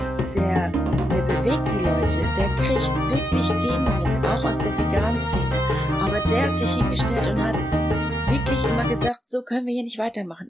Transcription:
Already playing: fingered electric bass C2
0.00 grand piano C3 C4 C5, high conga
0.19 cowbell, high bongo, high conga, low timbale, low agogo
0.37 fingered electric bass F2, grand piano D#3 D#4 F4, high bongo, high conga
0.55 cowbell, low bongo, high conga, low agogo
0.74 fingered electric bass D2, grand piano D#3 D#4 F4, high conga, high timbale
0.86 low timbale
0.92 fingered electric bass C2, cowbell, low bongo, high conga, low agogo
0.98 low timbale
1.10 grand piano C3 C4 C5, low bongo, high conga, low timbale, low agogo
1.29 grand piano C3 C4 C5, trombone section D#3, cowbell, high conga, low agogo
1.46 trombone section C3, grand piano D#3 D#4 G4, trumpet section A#4 A#5, high conga
1.66 trumpet section G4 G5, cowbell, high conga, low timbale, low agogo
1.84 fingered electric bass D#2, grand piano D#3 D#4 D#5, cowbell, high conga, low agogo
2.03 trumpet section A#4 A#5, cowbell, high conga, low conga, low agogo
2.22 grand piano A#3 A#4, trumpet section A#4 A#5, high conga, low conga
2.39 fingered electric bass C2, cowbell, high conga, low timbale, low agogo
2.58 grand piano C3 C4 C5, trumpet section C5 C6, cowbell, high conga
2.76 trombone section D#3, cowbell, high conga, low agogo
2.94 grand piano D#3 D#4 G4, trumpet section D5 D6, high conga
3.13 trumpet section D#5 D#6, cowbell, high conga, low timbale, low agogo
3.31 fingered electric bass F2, grand piano D#3 D#4 F4, trombone section D#3, trumpet section D#5 D#6, high conga
3.50 cowbell, high conga, low agogo
3.68 fingered electric bass D2, grand piano D#3 D#4 F4, trombone section F3, high conga
3.86 fingered electric bass C2, trombone section G3, cowbell, high conga, low timbale, low agogo
4.05 grand piano C3 C4 C5, trombone section A3, high conga, low agogo
4.23 grand piano C3 C4 C5, trombone section D#3, cowbell, high conga, low agogo
4.42 trombone section C3, grand piano D#3 D#4 G4, trumpet section A#4 A#5, high conga
4.60 trumpet section G4 G5, cowbell, high conga, low timbale, low agogo
4.78 fingered electric bass D#2, grand piano D#3 D#4 D#5, cowbell, high conga, low agogo
4.96 trumpet section A#4 A#5, cowbell, high conga, low conga, low agogo
5.14 grand piano A#3 A#4, trumpet section A#4 A#5, high conga
5.32 fingered electric bass C2, cowbell, high conga, low timbale, low agogo
5.51 grand piano C3 C4 C5, trumpet section C5 C6, cowbell
5.70 trombone section D#3, cowbell, high conga, low agogo
5.88 grand piano D#3 D#4 G4, trumpet section D5 D6, high conga
6.07 trumpet section D#5 D#6, cowbell, high conga, low timbale, low agogo
6.24 fingered electric bass F2, trombone section D#3, grand piano D#3 D#4 F4, trumpet section D#5 D#6, high conga
6.43 cowbell, high conga, low agogo
6.62 grand piano D#3 D#4 F4, trombone section F3, high conga
6.79 fingered electric bass C2, trombone section G3, cowbell, high conga, low timbale, low agogo
6.98 grand piano C3 C4 C5, trombone section A3, high conga, low agogo
7.17 grand piano C3 C4 C5, trombone section D#3, cowbell, high conga, low agogo
7.36 trombone section C3, grand piano D#3 D#4 G4, trumpet section A#4 A#5, high conga
7.53 trumpet section G4 G5, cowbell, high conga, low timbale, low agogo
7.72 fingered electric bass D#2, grand piano D#3 D#4 D#5, cowbell, low agogo
7.90 trumpet section A#4 A#5, cowbell, high conga, low conga, low agogo
8.09 grand piano A#3 A#4, trumpet section A#4 A#5, high conga
8.27 fingered electric bass C2, cowbell, high conga, low timbale, low agogo
8.46 grand piano C3 C4 C5, trumpet section C5 C6, cowbell, high conga
8.63 trombone section D#3, cowbell, high conga, low agogo
8.83 grand piano D#3 D#4 G4, trumpet section D5 D6, high conga
9.01 trumpet section D#5 D#6, cowbell, high conga, low timbale, low agogo

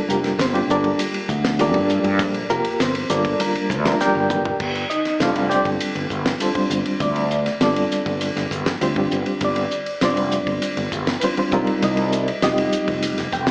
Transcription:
0.08 fretless electric bass F1, reed electric piano G3 A#3 D4 F4 G4 A#4, hi-hat pedal
0.24 snare, ride
0.39 fretless electric bass G1, reed electric piano C4 C5, snare, hi-hat pedal, ride
0.53 reed electric piano G3 A#3 D4 F4 G4, ride
0.68 fretless electric bass G1, reed electric piano D4 A4 A#4 D5, hi-hat pedal
0.84 kick, ride
0.99 hi-hat pedal, ride
1.14 ride
1.29 fretless electric bass D2, kick, hi-hat pedal
1.44 snare, ride
1.59 reed electric piano G3 A#3 D4 F4 G4 A4 A#4 D5, hi-hat pedal, ride
1.74 fretless electric bass G2, kick, ride
1.89 hi-hat pedal
2.04 fretless electric bass G2, ride
2.19 fretless electric bass A#1, kick, hi-hat pedal, ride
2.34 ride
2.50 fretless electric bass F1, reed electric piano A#3 F4 G4 A#4, hi-hat pedal
2.65 ride
2.80 fretless electric bass G1, reed electric piano C4 C5, snare, hi-hat pedal, ride
2.95 ride
3.09 fretless electric bass G1, reed electric piano G3 A#3 D4 F4 A4 A#4 D5, snare, hi-hat pedal
3.25 kick, ride
3.40 reed electric piano G3 A#3 D4 F4 A#4, hi-hat pedal, ride
3.55 muted fretless electric bass stroke, ride
3.70 fretless electric bass D2, kick, hi-hat pedal
3.85 reed electric piano G3 A#3 D4 F4 A#4, snare, ride
4.00 reed electric piano G4 A#4 D5 G5, muted fretless electric bass stroke, snare, hi-hat pedal
4.15 fretless electric bass G1
4.30 hi-hat pedal, mid tom
4.45 floor tom
4.60 fretless electric bass G1, kick, crash
4.75 ride
4.90 reed electric piano D#4 D#5, hi-hat pedal
5.05 snare, ride
5.20 fretless electric bass F1, reed electric piano G3 C4 D4 F4 A4 C5 D5 F5, snare, hi-hat pedal, ride
5.36 ride
5.49 reed electric piano G4 C5 D5 G5, snare, hi-hat pedal
5.65 fretless electric bass G1, kick, ride
5.80 hi-hat pedal, ride
5.95 fretless electric bass G1, ride
6.10 fretless electric bass G1, kick, hi-hat pedal
6.26 snare, ride
6.40 reed electric piano G3 C4 D4 F4 A4 C5, hi-hat pedal, ride
6.54 reed electric piano G3 C4 D4 F4 C5, muted fretless electric bass stroke, kick, ride
6.70 fretless electric bass G1, hi-hat pedal
6.86 ride
7.00 fretless electric bass D2, reed electric piano D5, kick, hi-hat pedal, ride
7.16 ride
7.31 hi-hat pedal
7.46 snare, ride
7.61 fretless electric bass G1, reed electric piano G3 C4 D4 F4 A4 D5, snare, hi-hat pedal, ride
7.76 ride
7.91 snare, hi-hat pedal
8.06 fretless electric bass G1, kick, ride
8.21 hi-hat pedal, ride
8.36 fretless electric bass G1, snare, ride
8.51 fretless electric bass G1, kick, hi-hat pedal
8.66 snare, ride
8.81 fretless electric bass D2, reed electric piano G3 C4 D4 F4 G4 C5, hi-hat pedal, ride
8.96 fretless electric bass G1, reed electric piano G3 C4 D4 F4 G4, kick, ride
9.11 fretless electric bass G1, hi-hat pedal
9.26 ride
9.41 fretless electric bass G1, reed electric piano D5, kick, hi-hat pedal, ride
9.56 ride
9.71 hi-hat pedal
9.86 ride
10.01 fretless electric bass F1, reed electric piano G3 C4 D4 F4 C5 D5, snare, hi-hat pedal, ride
10.17 ride
10.31 hi-hat pedal
10.47 fretless electric bass G1, kick, ride
10.62 hi-hat pedal, ride
10.77 fretless electric bass G1, ride
10.92 fretless electric bass G1, kick, hi-hat pedal
11.07 snare, ride
11.20 reed electric piano G3 C4 D4 F4 B4, hi-hat pedal, ride
11.24 reed electric piano C5
11.37 reed electric piano G3 C4 D4 F4 C5, muted fretless electric bass stroke, ride
11.52 fretless electric bass F1, reed electric piano G3 C4 D#4 F4 A#4, kick, hi-hat pedal
11.67 ride
11.82 fretless electric bass C2, reed electric piano D#5, hi-hat pedal, ride
11.97 ride
12.12 hi-hat pedal
12.28 ride
12.42 fretless electric bass F1, reed electric piano G3 C4 D#4 F4 G4 D#5, snare, hi-hat pedal, ride
12.58 ride
12.72 hi-hat pedal
12.88 fretless electric bass F1, kick, ride
13.03 hi-hat pedal, ride
13.18 fretless electric bass F1, snare, ride
13.32 fretless electric bass F1, reed electric piano G5, kick, hi-hat pedal
13.47 snare, ride

